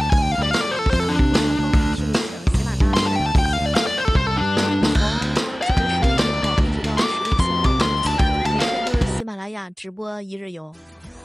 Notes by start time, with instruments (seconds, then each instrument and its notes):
0.00 fingered electric bass D2, lead electric guitar A5
0.10 fingered electric bass D2, lead electric guitar G#5, kick, open hi-hat
0.22 lead electric guitar G5
0.32 lead electric guitar F5
0.38 fingered electric bass D2
0.43 lead electric guitar D5
0.51 lead electric guitar F5, snare, open hi-hat
0.61 lead electric guitar D5
0.71 lead electric guitar C5
0.79 lead electric guitar A4
0.86 kick
0.91 fingered electric bass F2, lead electric guitar C5, kick, open hi-hat
1.00 lead electric guitar A4
1.09 lead electric guitar D4
1.19 fingered electric bass C3, kick
1.32 fingered electric bass D2, snare, open hi-hat
1.59 fingered electric bass D2
1.74 fingered electric bass D2, kick, open hi-hat
1.98 fingered electric bass D2
2.13 snare, open hi-hat
2.47 kick
2.54 fingered electric bass C2, kick, open hi-hat
2.80 fingered electric bass G2, kick
2.94 lead electric guitar C6, snare, open hi-hat
3.06 lead electric guitar A5
3.16 fingered electric bass D2, lead electric guitar G5
3.26 lead electric guitar A5
3.35 fingered electric bass D2, lead electric guitar G5, kick, open hi-hat
3.46 lead electric guitar G5
3.53 lead electric guitar F5
3.61 fingered electric bass D2
3.66 lead electric guitar D5
3.75 lead electric guitar F5, snare, open hi-hat
3.87 lead electric guitar D5
3.98 lead electric guitar C5
4.05 lead electric guitar A4, kick
4.15 fingered electric bass C2, lead electric guitar C5, kick
4.27 lead electric guitar A4
4.37 fingered electric bass G2, lead electric guitar D4
4.57 snare
4.81 fingered electric bass D2, snare
4.95 fingered electric bass D2, kick, crash
5.21 fingered electric bass D2, ride
5.35 snare, ride
5.62 lead electric guitar G5, ride
5.70 kick
5.77 fingered electric bass F2, kick, ride
6.02 fingered electric bass C3, lead electric guitar F5, kick, ride
6.17 fingered electric bass D2, lead electric guitar D5, snare, ride
6.43 fingered electric bass D2, lead electric guitar D5, ride
6.58 fingered electric bass D2, kick, ride
6.83 fingered electric bass D2, ride
6.97 lead electric guitar D6, snare, ride
7.25 ride
7.32 kick
7.39 fingered electric bass F2, lead electric guitar C6, kick, ride
7.64 fingered electric bass C3, lead electric guitar D6, kick, ride
7.79 fingered electric bass D2, lead electric guitar C6, snare, ride
8.05 fingered electric bass D2, lead electric guitar A5, ride
8.19 fingered electric bass D2, lead electric guitar G5, kick, ride
8.45 fingered electric bass D2, lead electric guitar A5, ride
8.59 lead electric guitar F5, snare, ride
8.87 ride
8.94 kick
9.01 fingered electric bass C2, kick, ride